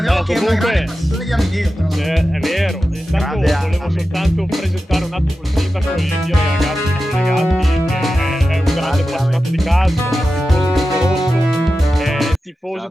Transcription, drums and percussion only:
0.08 kick, closed hi-hat
0.35 snare, closed hi-hat
0.49 closed hi-hat
0.61 closed hi-hat
0.75 kick
0.87 snare, open hi-hat
1.14 closed hi-hat
1.39 kick, snare, closed hi-hat
1.65 kick, closed hi-hat
1.91 snare, closed hi-hat
2.04 closed hi-hat
2.17 kick, closed hi-hat
2.43 snare, closed hi-hat
2.57 closed hi-hat
2.69 closed hi-hat
2.82 kick
2.95 open hi-hat
3.08 closed hi-hat
3.20 closed hi-hat
3.46 kick, snare, closed hi-hat
3.61 closed hi-hat
3.73 kick, closed hi-hat
3.99 closed hi-hat
4.14 snare
4.25 kick, closed hi-hat
4.52 snare, closed hi-hat
4.65 closed hi-hat
4.77 closed hi-hat
4.91 kick, snare
5.04 closed hi-hat
5.30 closed hi-hat
5.44 snare
5.56 kick, snare, closed hi-hat
5.81 kick, closed hi-hat
5.97 snare
6.09 closed hi-hat
6.22 closed hi-hat
6.34 kick, snare, crash
6.48 closed hi-hat
6.59 kick, snare, closed hi-hat
6.74 snare
6.86 closed hi-hat
6.99 snare, closed hi-hat
7.11 closed hi-hat
7.25 closed hi-hat
7.37 closed hi-hat
7.50 kick
7.62 kick, snare, closed hi-hat
7.76 kick
7.88 closed hi-hat
8.02 snare, closed hi-hat
8.14 kick, open hi-hat
8.40 kick, closed hi-hat
8.54 closed hi-hat
8.66 kick, snare, closed hi-hat
8.81 snare, closed hi-hat
8.93 snare, closed hi-hat
9.07 snare
9.18 closed hi-hat
9.32 closed hi-hat
9.45 closed hi-hat
9.59 kick, snare
9.71 kick, closed hi-hat
9.85 kick, snare
9.97 closed hi-hat
10.12 snare
10.23 kick, open hi-hat
10.38 closed hi-hat
10.50 kick, snare, closed hi-hat
10.64 closed hi-hat
10.75 kick, snare, closed hi-hat
10.90 snare
11.01 closed hi-hat
11.15 snare, closed hi-hat
11.28 closed hi-hat
11.41 closed hi-hat
11.53 closed hi-hat
11.67 kick
11.79 kick, snare, closed hi-hat
11.93 kick, snare
12.06 closed hi-hat
12.20 snare, closed hi-hat
12.32 kick, open hi-hat

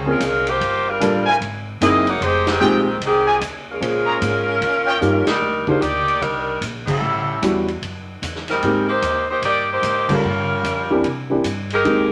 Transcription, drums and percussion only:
0.20 kick, hi-hat pedal, ride
0.47 ride
0.61 kick, ride
1.01 kick, hi-hat pedal, ride
1.41 kick, ride
1.81 kick, hi-hat pedal, ride
2.07 ride
2.21 kick, ride
2.47 snare, ride
2.61 hi-hat pedal
3.01 kick, ride
3.41 kick, hi-hat pedal, ride
3.81 kick, ride
4.21 kick, hi-hat pedal, ride
4.61 kick, ride
5.01 hi-hat pedal
5.27 snare, ride
5.67 kick
5.82 kick, hi-hat pedal, ride
6.08 ride
6.22 kick, ride
6.62 kick, hi-hat pedal, ride
6.87 kick, crash
7.42 kick, hi-hat pedal, ride
7.68 ride
7.82 kick, ride
8.22 kick, hi-hat pedal, ride
8.36 snare
8.48 snare, ride
8.62 kick, ride
9.02 kick, hi-hat pedal, ride
9.42 kick, ride
9.83 kick, hi-hat pedal, ride
10.09 kick, crash
10.64 kick, hi-hat pedal, ride
11.04 kick, ride
11.44 kick, hi-hat pedal, ride
11.70 ride
11.85 kick, ride

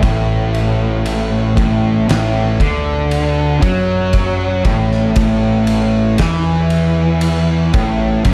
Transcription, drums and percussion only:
0.03 kick, ride
0.54 ride
1.06 ride
1.57 kick, ride
2.09 snare, ride
2.60 kick, ride
3.11 ride
3.62 kick, ride
4.13 kick, ride
4.65 kick, ride
4.91 snare
5.16 kick, ride
5.67 ride
6.18 kick, snare, ride
6.70 ride
7.21 ride
7.74 kick, ride
8.25 kick, ride

